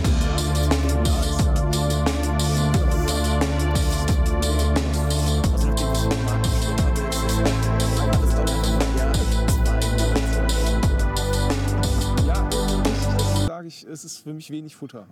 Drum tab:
CC |x---------------|----------------|----------------|----------------|
HH |xxxxxxoxxxxxxxox|xxxxxxoxxxxxxxox|xxxxxxoxxxxxxxox|xxxxxxoxxxxxxxox|
TB |x-xxx-xxx-xxx-xx|x-xxx-xxx-xxx-xx|x-xxx-xxx-xxx-xx|x-xxx-xxx-xxx-xx|
SD |----o-------o---|----o-------o---|----o-------o---|----o-------o---|
BD |o-----o-o-------|o-----o-o-------|o-----o-o-------|o-----o-o-------|

CC |----------------|
HH |xxxxxxoxxxxxxxox|
TB |x-xx--xxx-xxx-xx|
SD |----o-------o---|
BD |o-----o-o-------|